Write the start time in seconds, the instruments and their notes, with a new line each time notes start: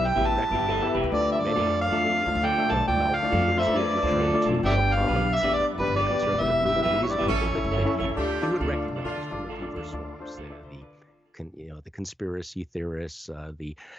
Already playing: upright bass B1, tonewheel organ G3 B3 E4, reed electric piano G4
0.07 harmonica G5
0.16 upright bass A1, reed electric piano B3 E4 G4 B4 E5, clean electric guitar G4 B4 E5
0.26 harmonica A5
0.51 upright bass G1, reed electric piano B3 E4 G4 B4 E5, clean electric guitar E4 G4
0.60 upright bass G1
0.68 clean electric guitar G4 A4 B4 E5
0.82 reed electric piano B3 E4 G4 B4 E5
0.94 upright bass E1, clean electric guitar G4 B4 E5
1.04 upright bass D#2
1.12 upright bass D2, tonewheel organ F3 A3 D4, reed electric piano A3 D4 F4 A4 D5, harmonica D5
1.32 harmonica E5
1.40 harmonica D5
1.48 reed electric piano A3 D4 F4 A4 C5
1.54 upright bass F2, clean electric guitar F4 A4 D5, reed electric piano D5
1.81 harmonica F5
1.91 upright bass E2, reed electric piano A3 D4 F4 A4 E5, clean electric guitar F4 A4 D5
2.26 upright bass D2, reed electric piano A3 D4 F4 A4 F5
2.35 upright bass D2
2.43 clean electric guitar F4 A4 D5, harmonica G5
2.58 reed electric piano A3 D4 F4 A4 E5
2.68 upright bass B1, clean electric guitar F4 A4 D5, harmonica A5
2.80 upright bass D#2
2.87 upright bass D2, reed electric piano A3 D4 F4 A4 D5, harmonica G5
3.15 harmonica F5
3.23 reed electric piano A3 D4 E4 A4 D5
3.29 upright bass F2, reed electric piano F4, clean electric guitar F4 A4 D5
3.58 clean electric guitar A4 C5, harmonica E5
3.67 upright bass E2, reed electric piano A3 D4 F4 A4 B4, clean electric guitar F4 A4 D5
3.76 clean electric guitar B4 D5, harmonica D5
4.03 upright bass D2, reed electric piano A3 D4 F4 A4 C5, clean electric guitar F4 A4
4.11 upright bass D2
4.19 clean electric guitar F4 A4 D5
4.34 reed electric piano A3 D4 F4 A4 D5
4.46 upright bass B1, clean electric guitar F4 A4 D5
4.54 upright bass G#1
4.63 upright bass G1, tonewheel organ G3 B3, reed electric piano B3 D4 G4 B4 D5, harmonica D5 E5 G5
4.93 harmonica F5
5.00 reed electric piano B3 D4 G4 B4 F5
5.08 upright bass B1, clean electric guitar G4 B4 D5
5.35 harmonica E5
5.43 upright bass A1, reed electric piano B3 D4 G4 B4 D5, clean electric guitar G4 B4 D5
5.54 harmonica D5
5.78 upright bass G1, reed electric piano B3 D4 G4 B4 D5, harmonica B4
5.87 upright bass G1
5.96 clean electric guitar G4 B4 D5, harmonica D5
6.10 reed electric piano B3 D4 G4 B4 D5
6.22 upright bass E1, clean electric guitar G4 B4 D5
6.32 upright bass F1
6.40 upright bass E1, reed electric piano B3 E4 G4 B4 E5, tonewheel organ E4, harmonica E5
6.66 horn section B3 E4 G4, harmonica E5
6.75 reed electric piano B3 E4 G4 B4 E5
6.83 upright bass A1, clean electric guitar G4 B4 E5, harmonica E5
7.03 harmonica C#5
7.11 harmonica D5
7.18 upright bass G1, reed electric piano B3 E4 G4 B4 D5, clean electric guitar G4 B4 E5
7.28 upright bass A1, tonewheel organ A3 C#4 E4, horn section C#4 E4 A4, harmonica C#5
7.54 upright bass A1, reed electric piano C#4 E4 A4 C#5 E5
7.64 upright bass G1
7.71 clean electric guitar A4 C#5 E5
7.85 reed electric piano C#4 E4 A4 C#5 E5
7.99 upright bass A1, clean electric guitar A4 C#5 E5
8.09 upright bass D#2
8.16 upright bass D2, horn section A3 D4 G4, tonewheel organ A3 D4 F4, reed electric piano D4 F4 A4 D5
8.42 upright bass E2, reed electric piano D4 F4 A4 D5
8.51 horn section A3 D4 F4
8.61 upright bass D2, clean electric guitar F4 A4 D5
8.73 reed electric piano D4 F4 A4 D5
8.88 upright bass C3
8.96 clean electric guitar F4 A4 D5
9.04 upright bass D3, horn section A3 D4 F4, reed electric piano D4 F4 A4 D5
9.31 upright bass A1, reed electric piano D4 F4 A4 D5
9.49 clean electric guitar F4 A4 D5
9.62 reed electric piano D4 F4 A4 D5
9.76 upright bass D#2, clean electric guitar F4 A4 D5
9.93 upright bass D2, reed electric piano D4 F4 A4 D5
10.18 upright bass E2, reed electric piano D4 F4 A4 C5
10.37 upright bass D2, clean electric guitar F4 A4 D5
10.50 reed electric piano D4 F4 A4 E5
10.63 upright bass C3, clean electric guitar A4 C5
10.72 clean electric guitar F4 A4 D5
10.81 upright bass D3, reed electric piano D4 F4 A4 B4, clean electric guitar B4 D5
11.08 upright bass A1, reed electric piano D4 F4 A4 D5, clean electric guitar F4 A4
11.25 clean electric guitar F4 A4 D5
11.38 reed electric piano D4 F4 A4 D5
11.51 upright bass D#2, clean electric guitar F4 A4 D5